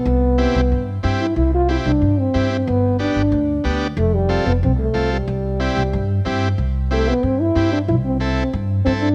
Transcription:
<<
  \new Staff \with { instrumentName = "Transistor combo organ" } { \time 4/4 \key c \major \tempo 4 = 184 r4 <c' e' g'>8 r4. <c' e' g'>8 r8 | r4 <c' e' g'>8 r4. <c' e' g'>8 r8 | r4 <b d' g'>8 r4. <b d' g'>8 r8 | r4 <c' f' a'>8 r4. <c' f' a'>8 r8 |
r4 <c' e' g'>8 r4. <c' e' g'>8 r8 | r4 <c' e' g'>8 r4. <c' e' g'>8 r8 | r4 <c' e' a'>8 r4. <c' e' a'>8 r8 | }
  \new Staff \with { instrumentName = "French horn" } { \time 4/4 \key c \major b2~ b8 r4 e'8 | e'8 f'8 e'8 d'4 c'4 c'8 | b4 d'2~ d'8 r8 | a8 g4 b8 c'8 a4 g8~ |
g2.~ g8 r8 | r4 a8 b8 c'8 e'4 d'8 | e'8 c'8 c'4 r4 c'8 d'8 | }
  \new Staff \with { instrumentName = "Upright bass" } { \clef bass \time 4/4 \key c \major c,4. c,8 g,4 g,4 | c,4. c,8 g,4 g,4 | g,,4. g,,8 d,4 d,4 | f,,4. f,,8 c,4 c,4 |
c,4. c,8 g,4 g,4 | c,2 g,4 g,4 | c,2 g,4 g,4 | }
>>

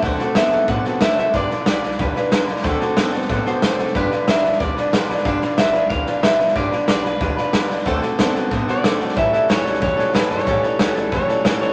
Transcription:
<<
  \new Staff \with { instrumentName = "Clean electric guitar" } { \time 4/4 \key g \major \tempo 4 = 184 fis''4 e''4 fis''4 e''8 e''8 | d''4 d''4 b'8 b'4 r8 | r2 r8 c''4. | b'4 e''4 d''2 |
f''4 e''4 f''4 e''4 | d''4 d''8 b'4 b'4 r8 | r2 r8 d''4. | e''8 e''8 cis''4 cis''4 b'8 cis''8~ |
cis''4 a'4 cis''4. cis''8 | }
  \new Staff \with { instrumentName = "Steel-string acoustic guitar" } { \time 4/4 \key g \major <d a c' fis' a'>8 <c' fis' a'>8 <d a c' fis' a'>8 <c' fis' a'>8 <a c' fis' a'>8 <c' fis' a'>8 <d a c' fis' a'>8 <c' fis' a'>8 | <g d' f' b'>8 <d' f' b'>8 <g d' f' b'>8 <d' f' b'>8 <g d' f' b'>8 <d' f' b'>8 <g d' f' b'>8 <d' f' b'>8 | <d a c' fis' a'>8 <c' fis' a'>8 <d a c' fis' a'>8 <c' fis' a'>8 <a c' fis' a'>8 <c' fis' a'>8 <d a c' fis' a'>8 <c' fis' a'>8 | <g d' f' b'>8 <d' f' b'>8 <g d' f' b'>8 <d' f' b'>8 <g d' f' b'>8 <d' f' b'>8 <g d' f' b'>8 <d' f' b'>8 |
<g d' f' b'>8 <d' f' b'>8 <g d' f' b'>8 <d' f' b'>8 <g d' f' b'>8 <d' f' b'>8 <g d' f' b'>8 <d' f' b'>8 | <g d' f' b'>8 <d' f' b'>8 <g d' f' b'>8 <d' f' b'>8 <g d' f' b'>8 <d' f' b'>8 <g d' f' b'>8 <d' f' b'>8 | <d a c' fis' a'>8 <c' fis' a'>8 <d a c' fis' a'>8 <c' fis' a'>8 <a c' fis' a'>8 <c' fis' a'>8 <d a c' fis' a'>8 <c' fis' a'>8 | <a, e g cis' e' a'>8 <g cis' e' a'>8 <a, e g cis' e' a'>8 <g cis' e' a'>8 <g cis' e' a'>8 <g cis' e' a'>8 <a, e g cis' e' a'>8 <g cis' e' a'>8 |
<a, e g cis' e' a'>8 <g cis' e' a'>8 <a, e g cis' e' a'>8 <g cis' e' a'>8 <g cis' e' a'>8 <g cis' e' a'>8 <a, e g cis' e' a'>8 <g cis' e' a'>8 | }
  \new Staff \with { instrumentName = "Clean electric guitar" } { \clef bass \time 4/4 \key g \major <d a>8 <d a>8 <d b>8 <d b>8 <d b>8 <d b>8 <d a>8 <d a>8 | <g, d>8 <g, d>8 <g, e>8 <g, e>8 <g, e>8 <g, e>8 <g, d>8 <g, d>8 | <d a>8 <d a>8 <d b>8 <d b>8 <d b>8 <d b>8 <d a>8 <d a>8 | <g, d>8 <g, d>8 <g, e>8 <g, e>8 <g, e>8 <g, e>8 <g, d>8 <g, d>8 |
<g, d>8 <g, d>8 <g, e>8 <g, e>8 <g, e>8 <g, e>8 <g, d>8 <g, d>8 | <g, d>8 <g, d>8 <g, e>8 <g, e>8 <g, e>8 <g, e>8 <g, d>8 <g, d>8 | <d a>8 <d a>8 <d b>8 <d b>8 <d b>8 <d b>8 <d a>8 <d a>8 | <a, e>8 <a, e>8 <a, fis>8 <a, fis>8 <a, fis>8 <a, fis>8 <a, e>8 <a, e>8 |
<a, e>8 <a, e>8 <a, fis>8 <a, fis>8 <a, fis>8 <a, fis>8 <a, e>8 <a, e>8 | }
  \new Staff \with { instrumentName = "Upright bass" } { \clef bass \time 4/4 \key g \major d,8 r8 fis,8 fis,8 a,8 r8 b,8 c8 | g,,8 r8 b,,8 b,,8 d,8 r8 e,8 f,8 | d,8 r8 fis,8 fis,8 a,8 r8 b,8 c8 | g,,8 r8 b,,8 b,,8 d,8 r8 e,8 f,8 |
g,,8 r8 b,,8 b,,8 d,8 r8 e,8 f,8 | g,,8 r8 b,,8 b,,8 d,8 r8 e,8 cis,8 | d,8 r8 fis,8 fis,8 a,8 r8 b,8 c8 | a,,8 r8 cis,8 cis,8 e,8 r8 fis,8 g,8 |
a,,8 r8 cis,8 cis,8 e,8 r8 fis,8 fis,,8 | }
  \new DrumStaff \with { instrumentName = "Drums" } \drummode { \time 4/4 <bd sn>8 sn8 <hhp sn>8 sn8 <bd sn>8 sn8 <hhp sn>8 sn8 | <bd sn>8 sn8 <hhp sn>8 sn16 sn16 <bd sn>8 sn8 <hhp sn>8 sn16 sn16 | <bd sn>8 sn8 <hhp sn>8 sn16 sn16 <bd sn>8 sn8 <hhp sn>8 sn16 sn16 | <bd sn>8 sn8 <hhp sn>8 sn16 sn16 <bd sn>8 sn8 <hhp sn>8 sn16 sn16 |
<bd sn>8 sn8 <hhp sn>8 sn8 <bd sn>8 sn8 <hhp sn>8 sn16 sn16 | <bd sn>8 sn8 <hhp sn>8 sn8 <bd sn>8 sn8 <hhp sn>8 sn16 sn16 | <bd sn>8 sn8 <hhp sn>8 sn8 <bd sn>8 sn8 <hhp sn>8 sn16 sn16 | <bd sn>8 sn8 <hhp sn>8 sn16 sn16 <bd sn>8 sn8 <hhp sn>8 sn16 sn16 |
<bd sn>8 sn8 <hhp sn>8 sn8 <bd sn>8 sn8 <hhp sn>8 sn8 | }
>>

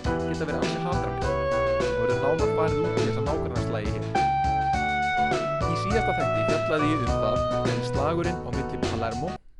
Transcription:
<<
  \new Staff \with { instrumentName = "Alto saxophone" } { \time 4/4 \key d \major \tempo 4 = 103 r4 g'4 cis''4 b'4 | a'2 r4 g''4 | fis''4 e''8 d''8 fis''8 e''4 d''8 | dis''4 b'4 r2 | }
  \new Staff \with { instrumentName = "Upright piano" } { \time 4/4 \key d \major <b e' g' b'>8 r16 <b e' g' b'>8 r16 <b e' g' b'>16 r16 <b e' g' b'>16 r16 <b e' g' b'>8 r8 <b e' g' b'>16 r16 | <a d' e' a'>8 r16 <a d' e' b'>8 r16 <a d' e' g'>16 r16 <a cis' e' a'>16 r16 <a cis' e' a'>8 r8 <a cis' e' a'>16 r16 | <a d' fis' a'>8 r16 <a d' fis' b'>8 r16 <a d' fis' b'>16 r16 <a d' fis' a'>16 r16 <a d' fis' a'>8 r8 <a d' fis' b'>16 r16 | <b dis' fis' a'>8 r16 <b dis' fis' a'>8 r16 <b dis' fis' a'>16 r16 <b dis' fis' a'>16 r16 <b dis' fis' a'>8 <fis' dis''>16 <a' fis''>16 <a' fis''>16 <fis' dis''>16 | }
  \new Staff \with { instrumentName = "Upright piano" } { \clef bass \time 4/4 \key d \major e4. r2 r8 | a,4. r8 a,4. r8 | d4. r2 r8 | b,4. r2 r8 | }
  \new Staff \with { instrumentName = "Fingered electric bass" } { \clef bass \time 4/4 \key d \major e,8. e,16 e8 b,,8 cis,8 b,,4 gis,,8 | a,,8. a,,16 a,8 e,8 a,,8 a,,8 cis,8 cis,8 | d,8. d,16 d8 a,,8 b,,8 a,,4 bes,,8 | b,,8. b,,16 b,8 fis,,8 dis,8 dis,8 fis,8 dis,8 | }
  \new DrumStaff \with { instrumentName = "Drums" } \drummode { \time 4/4 <hh bd>16 hh16 hh16 hh16 <hh sn>8 <hh bd>8 <hh bd>8 hh16 sn16 <hh sn>8 hh8 | <hh bd>8 <hh bd>16 sn16 <hh sn>8 <hh bd>8 <hh bd>8 <hh bd>16 sn16 <hh sn>8 <hh bd>16 sn16 | <hh bd>16 hh16 hh16 <hh sn>16 <hh sn>8 <hh bd>8 <hh bd>8 hh16 sn16 <hh sn>8 hho8 | <hh bd>8 <hh bd>16 <hh sn>16 <hh sn>8 <hh bd>8 <hh bd>8 <hh bd>8 <hh sn>8 hh16 sn16 | }
>>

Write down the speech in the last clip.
geta verið ansi hatramir og verður nánar farið út í þessa nákvæmnarslægi hér Í síðasta þætti fjallaði ég um það hvernig slagurinn á milli Palermo